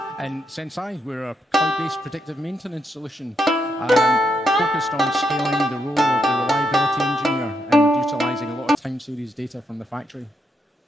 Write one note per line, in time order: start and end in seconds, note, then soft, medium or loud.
1.54 1.99 G4 medium
3.39 3.45 G4 medium
3.47 3.86 E4 medium
3.89 5.95 A2 medium
3.89 3.95 B4 medium
3.96 4.42 A4 loud
4.46 4.93 A4 medium
4.99 5.05 G4 medium
5.07 5.12 G4 soft
5.15 5.20 G4 soft
5.23 5.28 G4 soft
5.30 5.36 G4 soft
5.39 5.44 G4 soft
5.45 5.51 G4 soft
5.53 5.58 G4 soft
5.60 5.66 G4 soft
5.97 8.75 A2 soft
5.97 6.22 A4 medium
6.24 6.47 G4 medium
6.49 6.72 A4 medium
6.74 6.97 G4 medium
7.00 7.22 G4 medium
7.25 7.70 E4 medium
7.72 8.17 D4 medium
8.20 8.64 E4 medium
8.69 8.75 D4 medium